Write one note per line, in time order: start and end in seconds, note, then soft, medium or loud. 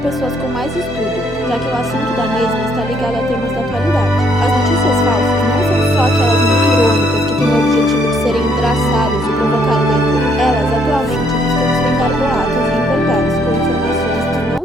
0.00 3.70 E1 medium
0.00 3.70 E2 medium
0.00 1.90 E3 medium
0.00 1.87 E3 medium
0.00 2.09 G3 soft
0.00 0.92 D4 medium
0.00 3.48 G4 soft
0.00 0.51 C5 medium
0.00 1.87 E5 medium
0.00 1.91 E5 medium
0.04 0.94 G4 medium
0.26 1.66 C4 soft
0.49 4.40 E4 medium
0.49 0.97 B4 medium
0.72 3.78 E5 soft
0.96 1.89 C4 medium
0.96 1.45 A4 medium
0.96 1.43 A4 medium
1.44 1.93 G4 medium
1.44 1.91 B4 medium
1.67 3.50 C4 medium
1.90 3.78 E3 medium
1.90 2.83 A3 medium
1.90 2.36 C4 medium
1.90 2.39 C5 medium
1.90 2.83 E5 medium
1.90 2.83 A5 medium
1.90 2.81 A5 loud
2.14 3.96 G3 soft
2.37 2.83 B3 medium
2.37 2.82 B4 medium
2.61 3.05 C5 medium
2.82 3.72 G3 medium
2.82 3.74 C4 medium
2.82 3.76 C5 medium
2.82 3.72 C5 medium
2.82 3.74 G5 medium
2.82 3.75 G5 medium
3.06 3.78 C5 medium
3.52 3.78 C4 soft
3.73 7.36 G1 medium
3.73 7.35 G2 medium
3.73 7.44 G2 medium
3.73 5.59 B3 medium
3.73 6.46 D4 medium
3.73 4.19 B4 medium
3.73 4.20 D5 medium
3.73 5.55 B5 medium
3.73 5.59 B5 loud
3.97 5.34 G3 medium
4.19 6.46 A4 medium
4.19 4.66 F#5 medium
4.41 5.10 D4 medium
4.64 6.48 D5 medium
4.64 5.12 E5 medium
5.11 6.24 D4 medium
5.11 6.22 D5 medium
5.35 5.81 G3 medium
5.58 7.39 D3 soft
5.58 7.40 E4 loud
5.58 7.39 E6 loud
5.58 7.40 E6 loud
5.82 7.16 G3 medium
6.26 6.94 D4 medium
6.49 7.40 D4 medium
6.49 7.38 G4 medium
6.49 6.97 C5 medium
6.49 8.07 D5 medium
6.95 7.61 D4 medium
6.95 7.40 B4 medium
7.17 9.22 G3 medium
7.38 11.05 D2 medium
7.38 8.72 D3 medium
7.38 11.13 D3 medium
7.38 7.84 B3 medium
7.38 8.31 D4 medium
7.38 8.29 G4 medium
7.38 7.85 B4 medium
7.38 8.31 D6 loud
7.38 8.29 D6 medium
7.62 9.00 D4 medium
7.84 8.30 A3 medium
7.84 8.32 A4 medium
7.84 11.75 A4 medium
8.08 8.54 D5 medium
8.30 9.23 G3 medium
8.30 9.08 B3 medium
8.30 8.79 F#4 medium
8.30 9.21 A4 medium
8.30 10.16 A5 medium
8.30 9.22 B5 loud
8.30 9.25 B5 medium
8.55 9.93 D5 medium
8.77 9.70 G4 medium
8.77 10.19 G4 medium
9.01 9.47 D4 medium
9.23 12.93 G3 medium
9.23 11.06 A3 medium
9.23 9.69 D4 medium
9.23 10.16 A4 medium
9.23 11.09 A5 loud
9.23 11.09 A5 medium
9.48 10.85 D4 medium
9.70 10.16 D4 medium
9.70 10.63 G4 medium
9.94 10.39 D5 medium
10.17 11.09 C4 medium
10.17 10.65 A4 medium
10.17 10.62 B4 medium
10.17 11.13 A5 medium
10.41 11.78 D5 medium
10.63 11.55 G4 medium
10.63 11.08 A4 medium
10.63 11.10 C5 medium
10.86 11.31 D4 medium
11.06 14.58 E1 medium
11.06 14.58 E2 medium
11.06 14.58 E3 medium
11.06 12.00 B3 medium
11.06 12.01 B3 medium
11.06 13.87 G4 medium
11.06 11.55 B4 medium
11.06 11.99 B5 loud
11.06 12.00 B5 medium
11.33 12.70 D4 medium
11.56 12.46 G4 medium
11.56 12.04 D5 medium
11.79 12.24 D5 medium
12.00 12.93 A3 medium
12.00 12.93 D4 medium
12.00 13.85 E5 medium
12.00 12.48 E5 medium
12.00 12.93 A5 medium
12.00 12.94 A5 medium
12.25 13.62 D5 medium
12.47 13.38 G4 medium
12.47 13.57 D5 medium
12.71 13.15 D4 medium
12.93 14.58 G3 medium
12.93 14.58 G3 soft
12.93 13.39 E4 medium
12.93 14.58 G5 medium
12.93 14.58 G5 loud
13.16 14.56 D4 medium
13.39 13.86 E4 medium
13.39 14.32 G4 medium
13.63 14.09 D5 medium
13.86 14.58 D4 medium
13.86 14.58 B4 medium
13.86 14.35 B4 medium
13.86 14.58 E5 medium
14.10 14.58 D5 medium
14.34 14.58 G4 soft
14.34 14.58 A4 medium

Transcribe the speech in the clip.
pessoas com mais estudo, já que o assunto da mesma está ligado a temas da atualidade. As notícias falsas não são só aquelas muito irônicas que têm o objetivo de serem engraçadas e provocar o leitor. Elas atualmente buscam desvendar boatos e inverdades com informações que não